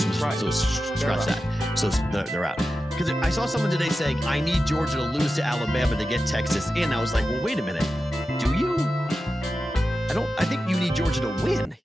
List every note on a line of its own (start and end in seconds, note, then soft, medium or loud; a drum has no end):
0.00 0.40 A2 medium
0.00 0.17 A3 medium
0.00 0.18 C4 medium
0.00 1.90 C4 medium
0.00 0.18 G4 medium
0.00 1.89 G4 medium
0.00 0.30 A4 medium
0.00 1.90 A4 medium
0.00 0.18 B4 medium
0.29 0.41 C4 medium
0.29 0.42 G4 medium
0.29 0.65 A4 medium
0.29 0.42 D5 medium
0.29 closed hi-hat medium
0.46 0.75 A1 medium
0.46 1.24 C4 medium
0.46 1.25 G4 medium
0.46 1.25 C5 medium
0.63 1.61 C5 medium
0.63 kick medium
0.63 closed hi-hat medium
0.95 1.37 A1 medium
0.95 closed hi-hat medium
1.27 1.47 A3 medium
1.27 1.48 C4 medium
1.27 1.48 G4 medium
1.27 1.48 B4 medium
1.27 snare loud
1.27 closed hi-hat medium
1.44 1.93 A1 medium
1.59 1.93 C4 medium
1.59 1.81 C4 soft
1.59 1.93 G4 medium
1.59 1.81 G4 soft
1.59 1.80 B4 soft
1.59 1.93 B4 medium
1.59 1.93 G5 medium
1.59 closed hi-hat medium
1.93 2.21 D2 loud
1.93 2.13 D3 medium
1.93 2.13 F3 medium
1.93 9.71 F3 medium
1.93 2.13 C4 medium
1.93 2.13 E4 medium
1.93 9.71 C5 medium
1.93 2.10 A5 medium
1.93 kick loud
1.93 closed hi-hat medium
2.11 2.26 G5 medium
2.26 2.59 E5 medium
2.26 closed hi-hat medium
2.58 3.00 D2 medium
2.58 2.78 D3 medium
2.58 2.78 F3 medium
2.58 2.78 C4 medium
2.58 2.79 E4 loud
2.58 2.91 D5 medium
2.58 snare loud
2.58 closed hi-hat medium
2.90 3.02 E4 medium
2.90 3.03 F4 medium
2.90 3.03 C5 medium
2.90 3.74 C5 medium
2.90 closed hi-hat medium
3.07 3.49 C3 medium
3.07 3.85 E4 medium
3.07 3.85 F4 medium
3.07 3.86 A4 medium
3.24 kick medium
3.24 closed hi-hat medium
3.56 3.84 D3 medium
3.56 closed hi-hat medium
3.74 4.18 B4 medium
3.87 4.08 D3 medium
3.87 4.08 F3 medium
3.87 4.09 C4 medium
3.87 4.09 E4 medium
3.87 snare loud
3.87 closed hi-hat medium
4.06 4.47 D2 medium
4.21 4.42 F3 soft
4.21 4.41 C4 soft
4.21 4.41 E4 soft
4.21 5.11 E4 medium
4.21 5.11 F4 medium
4.21 5.11 C5 medium
4.21 4.55 D5 medium
4.21 closed hi-hat medium
4.53 5.10 D2 medium
4.53 5.12 E5 loud
4.53 kick loud
4.53 closed hi-hat medium
4.87 closed hi-hat medium
5.12 5.20 E5 medium
5.18 5.39 D3 medium
5.18 5.61 D3 medium
5.18 5.39 F3 medium
5.18 5.39 C4 medium
5.18 5.40 E4 medium
5.18 5.85 F5 loud
5.18 snare loud
5.18 closed hi-hat medium
5.51 5.63 E4 medium
5.51 5.63 F4 medium
5.51 5.63 D5 medium
5.51 closed hi-hat medium
5.68 5.96 D2 medium
5.68 6.46 E4 medium
5.68 6.46 F4 medium
5.68 6.47 C5 medium
5.83 6.19 D5 loud
5.83 kick medium
5.83 closed hi-hat medium
6.16 6.58 D2 medium
6.16 6.50 C5 medium
6.16 closed hi-hat medium
6.48 6.69 D3 medium
6.48 6.69 F3 medium
6.48 6.70 C4 medium
6.48 6.70 E4 medium
6.48 7.14 E5 loud
6.48 snare loud
6.48 closed hi-hat medium
6.66 7.15 A1 medium
6.81 7.03 F3 soft
6.81 7.02 C4 soft
6.81 7.01 E4 soft
6.81 7.71 E4 medium
6.81 7.71 F4 medium
6.81 7.72 C5 medium
6.81 closed hi-hat medium
7.14 7.43 D2 loud
7.14 7.22 G4 medium
7.14 7.22 A4 medium
7.14 7.47 C5 loud
7.14 kick loud
7.14 closed hi-hat medium
7.46 8.10 D5 medium
7.46 closed hi-hat medium
7.79 8.22 D2 medium
7.79 7.99 D3 medium
7.79 8.00 F3 medium
7.79 8.00 C4 medium
7.79 8.00 E4 medium
7.79 snare loud
7.79 closed hi-hat medium
8.11 8.23 E4 medium
8.11 8.24 F4 medium
8.11 8.24 A4 medium
8.11 8.42 D5 medium
8.11 closed hi-hat medium
8.28 8.70 C3 medium
8.28 9.07 E4 medium
8.28 9.07 F4 medium
8.28 9.07 A4 medium
8.44 9.11 E5 loud
8.44 kick medium
8.44 closed hi-hat medium
8.77 9.05 D3 medium
8.77 closed hi-hat medium
9.09 9.29 D3 medium
9.09 9.30 F3 medium
9.09 9.30 C4 medium
9.09 9.30 E4 medium
9.09 9.44 F5 medium
9.09 snare loud
9.09 closed hi-hat medium
9.27 9.68 B1 medium
9.42 9.64 F3 soft
9.42 9.63 C4 soft
9.42 9.75 E4 medium
9.42 9.62 E4 soft
9.42 9.75 F4 medium
9.42 9.75 C5 medium
9.42 9.75 D5 medium
9.42 closed hi-hat medium
9.74 10.31 A1 medium
9.74 9.95 A3 medium
9.74 9.95 C4 medium
9.74 11.65 C4 medium
9.74 9.95 G4 medium
9.74 11.65 G4 medium
9.74 11.65 A4 medium
9.74 9.95 B4 medium
9.74 10.41 C5 loud
9.74 kick loud
9.74 closed hi-hat medium
10.09 closed hi-hat medium
10.39 10.82 A2 medium
10.39 10.59 A3 medium
10.39 10.60 C4 medium
10.39 10.60 G4 medium
10.39 10.61 B4 medium
10.39 10.68 E5 medium
10.39 snare loud
10.39 closed hi-hat medium
10.67 10.77 C#5 medium
10.72 10.84 C4 medium
10.72 10.84 G4 medium
10.72 10.85 B4 medium
10.72 11.07 D5 medium
10.72 closed hi-hat medium
10.89 11.17 A1 medium
10.89 11.65 C4 medium
10.89 11.65 G4 medium
10.89 11.65 C5 medium
11.05 11.65 C5 medium
11.05 kick medium
11.05 closed hi-hat medium
11.38 11.65 A1 medium
11.38 closed hi-hat medium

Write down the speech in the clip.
So, right. so scratch that. So they're, they're out. Because I saw someone today saying, I need Georgia to lose to Alabama to get Texas in. I was like, well, wait a minute. Do you? I don't. I think you need Georgia to win.